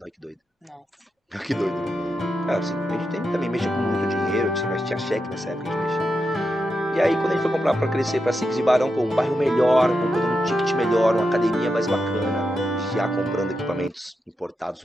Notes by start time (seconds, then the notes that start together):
1.51 D3 F3 D4 F4
1.87 D4
2.19 F3 D4 E4
2.54 D3 D4
2.89 E3
3.24 F3 F4
3.52 F4
3.59 G2 G3 B3 D4 G4
3.95 D4
4.28 G3 D4
4.63 B2
4.97 C3
5.32 D3
5.65 E3 D4 A4
6.00 E4
6.34 G3 E4 G4
6.70 E4 G4
7.04 E3 E4
7.38 E4
7.65 D4
7.72 A2 C4
8.08 E4
8.41 A3 A4
8.76 E4
9.10 E3 A4
9.46 E4
9.80 D3 F3 D4 F4
10.14 F4 A4
10.48 F4 G4
10.83 F3 D4 F4
11.18 D4
11.53 D4 A4
11.87 G2 D4 B4
12.22 C4 D4
12.56 D4 B4
12.91 B2 D4
13.26 C3
13.59 D3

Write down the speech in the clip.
Olha que doido. Nossa. que doido, né? Bom, né? É, assim, a gente tem, também mexia com muito dinheiro, assim, mas tinha cheque nessa época, a gente mexia. Uhum. E aí, quando a gente foi comprar para crescer para Six e Barão, pô, um bairro melhor, vamos poder um ticket melhor, uma academia mais bacana, já comprando equipamentos importados